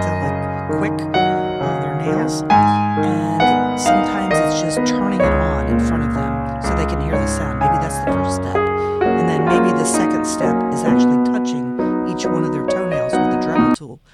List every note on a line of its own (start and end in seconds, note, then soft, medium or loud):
0.00 2.48 F#2 medium
0.00 1.11 D#5 medium
0.22 1.59 C#3 soft
0.69 2.05 D#3 soft
1.14 2.48 F#3 medium
1.14 2.13 F#5 medium
1.61 2.49 C#3 soft
2.06 2.50 D#3 medium
2.50 5.18 G#2 medium
2.50 3.43 G#5 medium
2.97 4.29 D#3 soft
3.40 4.75 B3 soft
3.40 3.87 F#5 medium
3.86 5.18 D#4 medium
3.86 4.32 F5 medium
4.31 5.19 D#3 soft
4.31 5.24 D#5 medium
4.77 5.21 B3 soft
5.20 6.59 C#2 medium
5.20 7.06 C#5 medium
5.68 6.60 A#2 soft
6.16 6.61 C#3 soft
6.64 8.04 C#2 medium
7.13 8.06 G#2 soft
7.13 7.57 C#5 medium
7.61 8.07 C#3 soft
7.61 8.05 G#5 medium
8.07 10.84 F#2 soft
8.07 8.57 C#4 medium
8.55 9.00 G#4 medium
9.01 9.37 F#4 medium
9.05 9.51 F#3 soft
9.05 9.52 A#3 soft
9.05 9.52 C#4 soft
9.39 9.48 F#4 soft
9.47 9.96 F4 medium
9.53 10.40 F#3 soft
9.53 10.41 A#3 soft
9.53 10.39 C#4 soft
9.94 10.42 D#4 medium
10.41 10.87 F#3 soft
10.41 10.87 A#3 soft
10.41 10.43 C#4 medium
10.41 10.87 C#4 soft
10.86 13.54 B2 soft
10.86 11.77 B3 medium
11.79 12.23 F#3 soft
11.79 12.23 B3 soft
11.79 12.23 D#4 soft
12.24 13.10 F#3 soft
12.24 13.11 B3 soft
12.24 13.11 D#4 soft
12.68 12.89 C#5 medium
12.92 13.12 D#5 medium
13.13 13.56 F#3 soft
13.13 13.57 B3 soft
13.13 13.54 D#4 soft
13.13 13.55 F#5 medium
13.55 13.74 B2 medium
13.55 13.74 D#4 medium